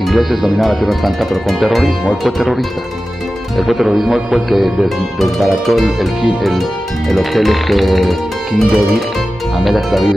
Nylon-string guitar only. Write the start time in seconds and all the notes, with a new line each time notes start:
0.09 D#3
0.38 D#4 F#4 A#4
0.65 D#4 F#4 A#4
0.94 A#3
1.23 D#4 F#4 A#4
1.50 D#4 F#4 A#4
1.79 F3
2.08 C4 F4 A#4
2.35 C4 F4 A#4
2.63 F3
2.92 C4 F4 A4
3.20 C4 F4 A4
3.49 A#3
3.76 F4 A#4 C#5
4.06 F4 A#4 C#5
4.34 F3
4.62 F4 A#4 C#5
4.90 F4 A#4 C#5
5.20 A#3
5.49 A#4 C5 D5
5.77 A#4 C5 D5
6.05 F3
6.33 A#4 C5 D5
6.63 A#4 C5 D5
6.92 D#3
7.20 D#4 G4 A#4
7.47 D#4 G4 A#4
7.76 A#3
8.03 D#4 G4 A#4
8.31 D#4 G4 A#4
8.59 A#3
8.86 F4 A#4 C5
9.16 F4 A#4 C5
9.43 F3
9.72 F4 A#4 C5
10.00 F4 A#4 C5